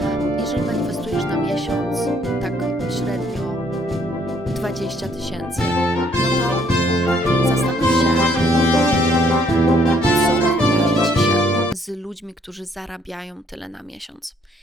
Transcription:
0.00 D2 G3 D4 A4 D5 F5, concert bass drum, snare
0.19 F3 A3 D4, snare
0.37 F3 G3 A3 D4, snare
0.56 A1 F3, concert bass drum, snare
0.74 F3 A3 D4
0.93 F3 A3 D4
1.11 A#1 D3 F4 G4 F5 G5, concert bass drum, snare, crash
1.30 G3 A#3 D4 E4 E5
1.49 G3 A#3 D4 D5, snare
1.66 A#1 A#3 D4 G4 D5 G5, concert bass drum, snare
1.86 G3 A#3 D4
1.96 A#3 A#4
2.05 G3 A#3 C4 D4 C5, snare
2.23 B1 G3 B3 G4 B4 F5, concert bass drum, snare
2.41 G3 D4 F4, snare
2.52 C4 C5
2.60 G3 D4 F4 D5, snare
2.79 B1 D3 B3 G4 B4 F5, concert bass drum, snare
2.97 G3 D4 F4
3.16 G3 A3 D4 F4 A4
3.34 C2 E3 G3 G4 E5, concert bass drum, snare
3.53 G3 C4 E4
3.71 G3 C4 E4, snare
3.90 G1, concert bass drum, snare
4.09 G3 C4 E4
4.27 G3 C4 E4, snare
4.46 C2, concert bass drum, snare
4.64 G3 C4 E4
4.82 G3 C4 E4
5.02 G1, concert bass drum, snare
5.20 G3 C4 E4
5.38 G3 A#3 C4 E4 G4 G5
5.57 F2 C4 A4 A5, concert bass drum, snare, crash
5.76 F3 C4
5.94 F3 C4 D4 A#4 A#5
6.12 C2 A3 F4 C5 C6, concert bass drum, snare
6.32 F3 C4
6.49 F3 C4 F4 D5 D6
6.68 F2 F4 C5 C6, concert bass drum, snare
6.88 F3 C4
7.04 F3 C4 A4 F5 F6, snare
7.22 C2 F4 D5 D6, concert bass drum, snare
7.44 F3 C4, snare
7.61 F3 C4 E4 C5 C6, snare
7.81 E2 C4 E4 C5 C6, concert bass drum, snare, crash
7.98 G3 C4
8.15 G3 C4 E4 C5 C6
8.35 E2 C4 G4 G5, concert bass drum, snare
8.54 G3 C4 E4
8.73 G3 C4 D4
8.91 E2 C4, concert bass drum, snare
9.11 G3 C4
9.29 G3 C4, snare
9.48 E2 E4, concert bass drum, snare
9.66 G3 C4, snare
9.84 G3 A#3 C4 G4 G5, snare
10.02 D2 D4 F4 A4, concert bass drum, snare, crash
10.06 A5
10.22 F3 A3 F4
10.39 F3 A3 E4 F4 C5 C6
10.58 A1 D4 F4 D5 D6, concert bass drum, snare
10.79 F3 A3 F4
10.95 F3 A3 F4 G4 E5 E6
11.14 G2 A#3 F4 D5 D6, concert bass drum, snare
11.34 G3 A#3 F4
11.52 F3 G3 A#3 F4, snare

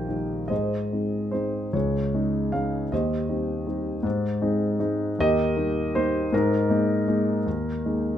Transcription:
Already playing: A#1 D#2 F3 G3 D#4 G4 A#4 D#5 F5 G5
0.08 F3 G3 D#4
0.48 G#2 G#4 C5 D#5
0.92 G#3 C4 D#4
1.31 G#3 C4 D#4 C5
1.73 C#2 G#4 C#5
2.14 G#3 C#4 D#4
2.52 G#3 C#4 D#4 F5
2.92 D#2 G4 C5 D#5
3.29 G3 C4 D#4
3.66 G3 C4 D#4
4.03 G#2
4.41 G#3 C4 D#4
4.79 G#3 C4 D#4
5.19 D#2 G4 A#4 D#5
5.56 G3 A#3 D#4
5.95 G3 A#3 D#4 C5
6.32 G#2 D#4 A#4
6.69 G#3 A#3 D#4
7.07 G#3 A#3 D#4
7.46 D#2
7.85 G#3 A#3 D#4

